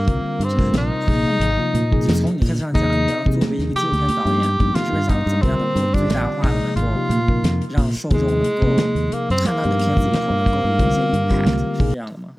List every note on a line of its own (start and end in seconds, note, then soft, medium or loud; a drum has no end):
0.00 0.45 A#3 medium
0.06 0.23 C2 loud
0.06 0.42 D3 medium
0.06 0.42 G3 medium
0.06 0.42 C4 medium
0.06 0.42 F4 medium
0.06 0.43 A#4 medium
0.06 kick loud
0.06 closed hi-hat medium
0.06 muted conga soft
0.24 muted fingered electric bass stroke soft
0.39 0.71 G2 medium
0.39 closed hi-hat medium
0.44 0.76 C4 medium
0.57 1.05 C3 medium
0.57 1.07 G3 medium
0.57 1.08 C4 medium
0.57 1.08 F4 medium
0.57 1.08 A#4 medium
0.57 kick medium
0.57 closed hi-hat soft
0.73 0.89 A#1 medium
0.73 snare loud
0.73 closed hi-hat medium
0.73 muted conga soft
0.73 high conga medium
0.77 2.39 D#4 medium
1.06 1.24 A#1 medium
1.06 1.48 C3 medium
1.06 1.48 F3 medium
1.06 1.48 A#3 medium
1.06 1.48 D#4 medium
1.06 1.49 G#4 medium
1.06 kick medium
1.06 open hi-hat medium
1.40 1.56 G#1 medium
1.40 closed hi-hat medium
1.40 muted conga soft
1.58 1.81 C3 medium
1.58 1.81 F3 medium
1.58 1.81 A#3 medium
1.58 1.81 D#4 medium
1.58 1.82 F4 medium
1.74 2.05 A#2 medium
1.74 closed hi-hat medium
1.74 muted conga soft
1.74 high conga medium
1.90 2.26 C3 medium
1.90 2.27 F3 medium
1.90 2.27 A#3 medium
1.90 2.27 D#4 medium
1.90 2.27 G#4 medium
1.90 kick medium
2.08 2.24 F2 medium
2.08 snare loud
2.08 closed hi-hat medium
2.08 high conga medium
2.27 closed hi-hat soft
2.40 2.58 A#2 medium
2.40 2.49 D#4 soft
2.40 2.50 G#4 soft
2.40 kick medium
2.40 open hi-hat medium
2.59 muted fingered electric bass stroke soft
2.59 closed hi-hat soft
2.72 3.06 D#2 medium
2.72 3.09 C3 medium
2.72 3.09 F3 medium
2.72 3.09 A#3 medium
2.72 3.09 D#4 medium
2.72 3.38 D#4 loud
2.72 3.10 G#4 medium
2.72 kick medium
2.72 closed hi-hat medium
2.72 muted conga soft
2.93 closed hi-hat soft
3.08 closed hi-hat medium
3.24 3.95 C3 medium
3.24 3.40 C3 medium
3.24 3.95 F3 medium
3.24 3.95 A#3 medium
3.24 3.95 D#4 medium
3.24 3.96 G#4 medium
3.24 kick medium
3.41 muted fingered electric bass stroke soft
3.41 snare loud
3.41 closed hi-hat medium
3.41 muted conga soft
3.41 high conga medium
3.59 3.73 D#2 medium
3.59 snare soft
3.59 closed hi-hat soft
3.75 4.76 G4 medium
3.75 muted fingered electric bass stroke soft
3.75 closed hi-hat medium
3.92 4.07 D2 medium
3.92 closed hi-hat soft
4.08 muted fingered electric bass stroke soft
4.08 closed hi-hat medium
4.08 muted conga soft
4.08 high conga medium
4.25 4.56 G2 medium
4.25 4.49 F3 medium
4.25 4.49 A#3 medium
4.25 4.49 B3 medium
4.25 4.49 D#4 medium
4.25 4.50 G4 medium
4.25 closed hi-hat soft
4.42 closed hi-hat medium
4.42 muted conga soft
4.59 4.74 G2 medium
4.59 4.94 F3 medium
4.59 4.95 A#3 medium
4.59 4.95 B3 medium
4.59 4.95 D#4 medium
4.59 4.95 G4 medium
4.59 kick medium
4.59 closed hi-hat soft
4.75 5.11 F4 medium
4.75 muted fingered electric bass stroke soft
4.75 snare medium
4.75 closed hi-hat medium
4.75 high conga medium
4.93 5.24 G2 medium
5.09 5.18 D#4 soft
5.09 5.43 D#4 medium
5.09 5.19 F4 soft
5.09 kick medium
5.09 closed hi-hat medium
5.26 5.41 G2 medium
5.42 5.59 C2 medium
5.42 5.78 D3 medium
5.42 5.78 G3 medium
5.42 5.95 C4 medium
5.42 5.78 C4 medium
5.42 5.78 F4 medium
5.42 5.79 A#4 medium
5.42 kick medium
5.42 closed hi-hat medium
5.42 muted conga soft
5.75 6.06 G2 medium
5.75 closed hi-hat medium
5.94 6.43 D3 medium
5.94 6.44 G3 medium
5.94 6.44 C4 medium
5.94 6.44 D4 medium
5.94 6.44 F4 medium
5.94 6.44 G4 medium
5.94 kick medium
5.94 closed hi-hat soft
6.09 6.25 A1 medium
6.09 snare medium
6.09 closed hi-hat medium
6.09 muted conga soft
6.09 high conga medium
6.42 6.60 A#1 medium
6.42 6.83 C3 medium
6.42 6.84 F3 medium
6.42 6.84 A#3 medium
6.42 6.75 D#4 medium
6.42 6.84 D#4 medium
6.42 6.84 G#4 medium
6.42 kick medium
6.42 open hi-hat medium
6.76 6.92 G#1 medium
6.76 7.73 F4 medium
6.76 closed hi-hat medium
6.76 muted conga soft
6.94 7.17 C3 medium
6.94 7.17 F3 medium
6.94 7.17 A#3 medium
6.94 7.18 D#4 medium
6.94 7.18 G4 medium
7.09 7.40 A#2 medium
7.09 closed hi-hat medium
7.09 muted conga soft
7.09 high conga medium
7.28 7.63 C3 medium
7.28 7.63 F3 medium
7.28 7.63 A#3 medium
7.28 7.64 D#4 medium
7.28 7.64 A#4 medium
7.28 kick medium
7.43 7.60 F2 medium
7.43 snare medium
7.43 closed hi-hat medium
7.43 high conga medium
7.62 closed hi-hat soft
7.77 7.94 A#2 medium
7.77 7.86 D#4 soft
7.77 7.87 G#4 soft
7.77 kick medium
7.77 open hi-hat medium
7.95 muted fingered electric bass stroke soft
7.95 closed hi-hat soft
8.10 8.41 D#2 medium
8.10 8.46 C3 medium
8.10 8.46 F3 medium
8.10 9.15 G#3 medium
8.10 8.46 A#3 medium
8.10 8.46 D#4 medium
8.10 8.47 G#4 medium
8.10 kick loud
8.10 closed hi-hat medium
8.10 muted conga soft
8.28 closed hi-hat soft
8.44 closed hi-hat medium
8.62 8.77 C3 medium
8.62 9.32 C3 medium
8.62 9.32 F3 medium
8.62 9.33 A#3 medium
8.62 9.33 D#4 medium
8.62 9.33 G#4 medium
8.62 kick medium
8.77 muted fingered electric bass stroke soft
8.77 snare loud
8.77 closed hi-hat medium
8.77 muted conga soft
8.77 high conga medium
8.95 9.10 D#2 medium
8.95 closed hi-hat soft
9.12 9.30 A#3 medium
9.12 muted fingered electric bass stroke soft
9.12 closed hi-hat medium
9.30 9.44 F#2 medium
9.30 9.48 C4 medium
9.30 closed hi-hat soft
9.45 11.94 A#3 medium
9.45 muted fingered electric bass stroke soft
9.45 closed hi-hat medium
9.45 muted conga soft
9.45 high conga medium
9.62 9.95 G2 medium
9.62 9.85 F3 medium
9.62 9.86 A#3 medium
9.62 9.86 B3 medium
9.62 9.86 D#4 medium
9.62 9.86 G4 medium
9.62 closed hi-hat soft
9.78 closed hi-hat medium
9.78 muted conga soft
9.94 10.11 G2 medium
9.94 10.31 B2 medium
9.94 10.30 F3 medium
9.94 10.31 A#3 medium
9.94 10.31 D#4 medium
9.94 10.32 F4 medium
9.94 kick medium
9.94 closed hi-hat soft
10.11 muted fingered electric bass stroke soft
10.11 snare medium
10.11 closed hi-hat medium
10.11 high conga medium
10.30 10.61 G2 medium
10.45 10.54 D#4 soft
10.45 10.55 G4 soft
10.45 kick medium
10.45 closed hi-hat soft
10.64 10.78 G2 medium
10.78 10.96 C2 medium
10.78 11.14 D3 loud
10.78 11.15 G3 medium
10.78 11.15 C4 medium
10.78 11.15 F4 medium
10.78 11.15 A#4 loud
10.78 kick medium
10.78 closed hi-hat medium
10.78 muted conga soft
11.13 11.44 G2 medium
11.13 closed hi-hat medium
11.30 11.80 D3 medium
11.30 11.80 G3 medium
11.30 11.80 C4 medium
11.30 11.80 F4 medium
11.30 11.80 G4 medium
11.30 kick medium
11.30 closed hi-hat soft
11.45 11.62 C2 medium
11.45 snare medium
11.45 closed hi-hat medium
11.45 muted conga soft
11.45 high conga medium
11.45 low conga medium
11.78 11.94 A#1 medium
11.78 11.94 C3 medium
11.78 11.94 F3 medium
11.78 11.94 A#3 medium
11.78 11.94 D#4 medium
11.78 11.94 G#4 medium
11.78 kick loud
11.78 open hi-hat medium